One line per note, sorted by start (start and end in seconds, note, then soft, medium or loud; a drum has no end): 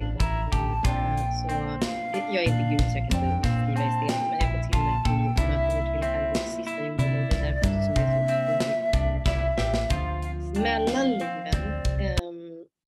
0.00 0.13 A1 medium
0.00 0.81 E3 medium
0.00 0.80 F3 medium
0.00 0.81 C4 medium
0.20 0.45 A1 medium
0.20 0.40 E4 medium
0.20 0.54 A#5 medium
0.20 kick medium
0.20 closed hi-hat medium
0.20 shaker soft
0.52 0.78 A1 medium
0.52 0.72 G4 medium
0.52 0.88 A5 medium
0.52 kick medium
0.52 closed hi-hat medium
0.52 shaker soft
0.83 1.86 A#1 medium
0.83 3.06 A#3 medium
0.83 3.07 C4 medium
0.83 3.07 D4 medium
0.83 1.25 F4 medium
0.83 1.50 G5 loud
0.83 kick loud
0.83 closed hi-hat medium
0.83 shaker medium
1.17 closed hi-hat medium
1.49 1.89 C4 medium
1.49 1.58 G5 medium
1.49 closed hi-hat medium
1.82 2.43 F5 loud
1.82 snare loud
1.82 closed hi-hat medium
1.82 shaker soft
2.14 2.34 D4 medium
2.14 closed hi-hat medium
2.46 2.72 A#2 medium
2.46 2.86 D4 medium
2.46 3.08 F5 medium
2.46 closed hi-hat medium
2.46 shaker soft
2.79 3.04 A#1 medium
2.79 kick medium
2.79 snare soft
2.79 closed hi-hat medium
3.10 3.37 F2 medium
3.10 5.33 A#3 medium
3.10 5.33 C4 medium
3.10 5.34 D4 medium
3.10 3.46 G5 loud
3.10 kick medium
3.10 closed hi-hat medium
3.10 shaker medium
3.43 4.20 A#2 medium
3.43 3.63 C4 medium
3.43 3.78 F5 medium
3.43 kick medium
3.43 snare soft
3.43 closed hi-hat medium
3.76 4.16 C4 medium
3.76 4.10 A5 loud
3.76 closed hi-hat medium
4.08 4.46 G5 medium
4.08 snare loud
4.08 closed hi-hat medium
4.08 shaker soft
4.40 4.66 A#1 medium
4.40 4.60 E4 medium
4.40 kick medium
4.40 closed hi-hat medium
4.73 4.98 A#1 loud
4.73 4.93 F4 medium
4.73 5.08 A5 loud
4.73 kick medium
4.73 closed hi-hat medium
4.73 shaker soft
5.05 5.31 A#2 medium
5.05 5.25 A4 medium
5.05 5.39 G5 medium
5.05 kick medium
5.05 closed hi-hat medium
5.36 6.39 C2 medium
5.36 7.59 A#3 medium
5.36 7.60 D4 medium
5.36 5.78 E4 medium
5.36 7.61 E4 medium
5.36 6.02 E5 loud
5.36 kick medium
5.36 closed hi-hat medium
5.36 shaker medium
5.70 closed hi-hat medium
6.02 6.42 C4 medium
6.02 6.63 E5 medium
6.02 closed hi-hat medium
6.35 snare loud
6.35 closed hi-hat medium
6.35 shaker soft
6.67 6.87 E4 medium
6.67 closed hi-hat medium
6.98 7.24 C3 medium
6.98 7.39 E4 medium
6.98 7.64 D5 medium
6.98 closed hi-hat medium
6.98 shaker soft
7.31 7.56 C2 medium
7.31 kick medium
7.31 snare soft
7.31 closed hi-hat medium
7.62 7.89 G2 medium
7.62 9.85 A#3 medium
7.62 9.86 D4 medium
7.62 9.87 E4 medium
7.62 9.25 E5 loud
7.62 kick medium
7.62 closed hi-hat medium
7.62 shaker medium
7.96 8.72 C3 medium
7.96 8.16 C4 medium
7.96 kick medium
7.96 closed hi-hat medium
8.28 8.69 C4 medium
8.28 closed hi-hat medium
8.60 snare loud
8.60 closed hi-hat medium
8.60 shaker soft
8.93 9.19 C2 medium
8.93 9.13 D4 medium
8.93 kick medium
8.93 closed hi-hat medium
8.93 shaker soft
9.25 9.51 C2 medium
9.25 9.46 E4 medium
9.25 9.56 D5 medium
9.25 9.93 E5 medium
9.25 kick medium
9.25 snare medium
9.25 shaker soft
9.57 9.84 A1 medium
9.57 9.78 G4 medium
9.57 9.88 E5 medium
9.57 snare medium
9.57 shaker soft
9.74 snare medium
9.89 10.92 D2 medium
9.89 12.13 F3 medium
9.89 12.14 C4 soft
9.89 10.31 F4 medium
9.89 12.14 F4 medium
9.89 10.23 F5 medium
9.89 kick medium
9.89 closed hi-hat medium
9.89 shaker soft
10.22 10.31 F5 medium
10.22 closed hi-hat medium
10.55 10.96 D4 medium
10.55 10.91 G5 medium
10.55 closed hi-hat medium
10.87 11.55 F5 medium
10.87 snare medium
10.87 closed hi-hat medium
10.87 shaker soft
11.20 11.41 C4 medium
11.20 closed hi-hat medium
11.52 11.78 D2 medium
11.52 11.94 C4 medium
11.52 12.19 D5 medium
11.52 kick medium
11.52 closed hi-hat medium
11.52 shaker soft
11.84 12.11 C2 medium
11.84 kick medium
11.84 closed hi-hat medium
11.84 shaker soft